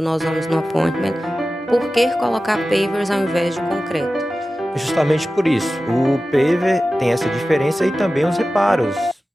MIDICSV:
0, 0, Header, 1, 2, 480
1, 0, Start_track
1, 0, Key_signature, 0, "major"
1, 0, Tempo, 291687
1, 105, Time_signature, 4, 2, 24, 8
1, 14996, End_track
2, 0, Start_track
2, 0, Title_t, "Grand piano"
2, 0, Program_c, 0, 0
2, 334, Note_on_c, 0, 52, 83
2, 344, Note_on_c, 0, 64, 75
2, 733, Note_off_c, 0, 52, 0
2, 738, Note_off_c, 0, 64, 0
2, 824, Note_on_c, 0, 55, 65
2, 824, Note_on_c, 0, 67, 60
2, 1219, Note_off_c, 0, 55, 0
2, 1219, Note_off_c, 0, 67, 0
2, 1301, Note_on_c, 0, 60, 64
2, 1303, Note_on_c, 0, 72, 62
2, 1500, Note_off_c, 0, 60, 0
2, 1502, Note_off_c, 0, 72, 0
2, 1549, Note_on_c, 0, 52, 70
2, 1553, Note_on_c, 0, 64, 66
2, 1942, Note_off_c, 0, 52, 0
2, 1945, Note_off_c, 0, 64, 0
2, 2029, Note_on_c, 0, 53, 69
2, 2035, Note_on_c, 0, 65, 68
2, 2225, Note_off_c, 0, 53, 0
2, 2229, Note_off_c, 0, 65, 0
2, 2278, Note_on_c, 0, 62, 71
2, 2278, Note_on_c, 0, 74, 68
2, 2667, Note_off_c, 0, 74, 0
2, 2668, Note_off_c, 0, 62, 0
2, 2763, Note_on_c, 0, 59, 68
2, 2765, Note_on_c, 0, 71, 66
2, 2954, Note_off_c, 0, 59, 0
2, 2955, Note_off_c, 0, 71, 0
2, 2982, Note_on_c, 0, 74, 64
2, 2986, Note_on_c, 0, 62, 66
2, 3182, Note_off_c, 0, 74, 0
2, 3184, Note_off_c, 0, 62, 0
2, 3219, Note_on_c, 0, 65, 68
2, 3222, Note_on_c, 0, 77, 72
2, 3617, Note_off_c, 0, 65, 0
2, 3619, Note_off_c, 0, 77, 0
2, 3712, Note_on_c, 0, 67, 65
2, 3715, Note_on_c, 0, 55, 65
2, 4104, Note_off_c, 0, 67, 0
2, 4106, Note_off_c, 0, 55, 0
2, 4186, Note_on_c, 0, 52, 82
2, 4192, Note_on_c, 0, 64, 82
2, 4581, Note_off_c, 0, 52, 0
2, 4585, Note_off_c, 0, 64, 0
2, 4640, Note_on_c, 0, 55, 64
2, 4650, Note_on_c, 0, 67, 66
2, 5046, Note_off_c, 0, 55, 0
2, 5052, Note_off_c, 0, 67, 0
2, 5140, Note_on_c, 0, 60, 61
2, 5143, Note_on_c, 0, 72, 67
2, 5341, Note_off_c, 0, 60, 0
2, 5343, Note_off_c, 0, 72, 0
2, 5369, Note_on_c, 0, 52, 69
2, 5379, Note_on_c, 0, 64, 68
2, 5771, Note_off_c, 0, 52, 0
2, 5777, Note_off_c, 0, 64, 0
2, 5861, Note_on_c, 0, 53, 69
2, 5865, Note_on_c, 0, 65, 70
2, 6062, Note_off_c, 0, 53, 0
2, 6064, Note_off_c, 0, 65, 0
2, 6103, Note_on_c, 0, 74, 71
2, 6105, Note_on_c, 0, 62, 72
2, 6500, Note_off_c, 0, 74, 0
2, 6501, Note_off_c, 0, 62, 0
2, 6579, Note_on_c, 0, 71, 61
2, 6583, Note_on_c, 0, 59, 64
2, 6781, Note_off_c, 0, 71, 0
2, 6783, Note_off_c, 0, 59, 0
2, 6817, Note_on_c, 0, 62, 62
2, 6828, Note_on_c, 0, 74, 70
2, 7019, Note_off_c, 0, 62, 0
2, 7026, Note_off_c, 0, 74, 0
2, 7079, Note_on_c, 0, 65, 64
2, 7082, Note_on_c, 0, 77, 66
2, 7469, Note_off_c, 0, 65, 0
2, 7471, Note_off_c, 0, 77, 0
2, 7546, Note_on_c, 0, 67, 67
2, 7552, Note_on_c, 0, 55, 60
2, 7942, Note_off_c, 0, 67, 0
2, 7945, Note_off_c, 0, 55, 0
2, 8026, Note_on_c, 0, 52, 77
2, 8027, Note_on_c, 0, 64, 84
2, 8422, Note_off_c, 0, 52, 0
2, 8422, Note_off_c, 0, 64, 0
2, 8506, Note_on_c, 0, 55, 63
2, 8511, Note_on_c, 0, 67, 64
2, 8902, Note_off_c, 0, 55, 0
2, 8905, Note_off_c, 0, 67, 0
2, 8969, Note_on_c, 0, 72, 66
2, 8974, Note_on_c, 0, 60, 64
2, 9175, Note_off_c, 0, 72, 0
2, 9178, Note_off_c, 0, 60, 0
2, 9219, Note_on_c, 0, 52, 71
2, 9230, Note_on_c, 0, 64, 75
2, 9617, Note_off_c, 0, 52, 0
2, 9623, Note_off_c, 0, 64, 0
2, 9692, Note_on_c, 0, 53, 65
2, 9702, Note_on_c, 0, 65, 67
2, 9896, Note_off_c, 0, 53, 0
2, 9902, Note_off_c, 0, 65, 0
2, 9954, Note_on_c, 0, 74, 66
2, 9955, Note_on_c, 0, 62, 66
2, 10346, Note_off_c, 0, 74, 0
2, 10347, Note_off_c, 0, 62, 0
2, 10442, Note_on_c, 0, 59, 67
2, 10442, Note_on_c, 0, 71, 64
2, 10634, Note_off_c, 0, 59, 0
2, 10634, Note_off_c, 0, 71, 0
2, 10680, Note_on_c, 0, 62, 65
2, 10681, Note_on_c, 0, 74, 61
2, 10873, Note_off_c, 0, 62, 0
2, 10873, Note_off_c, 0, 74, 0
2, 10891, Note_on_c, 0, 65, 70
2, 10898, Note_on_c, 0, 77, 63
2, 11292, Note_off_c, 0, 65, 0
2, 11296, Note_off_c, 0, 77, 0
2, 11382, Note_on_c, 0, 67, 70
2, 11383, Note_on_c, 0, 55, 68
2, 11779, Note_off_c, 0, 55, 0
2, 11779, Note_off_c, 0, 67, 0
2, 11867, Note_on_c, 0, 52, 85
2, 11872, Note_on_c, 0, 64, 79
2, 12261, Note_off_c, 0, 52, 0
2, 12265, Note_off_c, 0, 64, 0
2, 12343, Note_on_c, 0, 55, 69
2, 12347, Note_on_c, 0, 67, 69
2, 12739, Note_off_c, 0, 55, 0
2, 12742, Note_off_c, 0, 67, 0
2, 12835, Note_on_c, 0, 60, 67
2, 12839, Note_on_c, 0, 72, 66
2, 13029, Note_off_c, 0, 60, 0
2, 13032, Note_off_c, 0, 72, 0
2, 13063, Note_on_c, 0, 52, 72
2, 13067, Note_on_c, 0, 64, 70
2, 13459, Note_off_c, 0, 52, 0
2, 13461, Note_off_c, 0, 64, 0
2, 13546, Note_on_c, 0, 53, 69
2, 13551, Note_on_c, 0, 65, 73
2, 13744, Note_off_c, 0, 53, 0
2, 13747, Note_off_c, 0, 65, 0
2, 13798, Note_on_c, 0, 62, 70
2, 13804, Note_on_c, 0, 74, 77
2, 14188, Note_off_c, 0, 62, 0
2, 14191, Note_off_c, 0, 74, 0
2, 14277, Note_on_c, 0, 59, 67
2, 14282, Note_on_c, 0, 71, 65
2, 14471, Note_off_c, 0, 59, 0
2, 14473, Note_off_c, 0, 71, 0
2, 14534, Note_on_c, 0, 62, 64
2, 14539, Note_on_c, 0, 74, 64
2, 14721, Note_off_c, 0, 62, 0
2, 14724, Note_off_c, 0, 74, 0
2, 14751, Note_on_c, 0, 65, 65
2, 14753, Note_on_c, 0, 77, 69
2, 14996, Note_off_c, 0, 65, 0
2, 14996, Note_off_c, 0, 77, 0
2, 14996, End_track
0, 0, End_of_file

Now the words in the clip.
nós vamos no appointment por que colocar pavers ao invés de concreto. É justamente por isso. O paver tem essa diferença e também os reparos.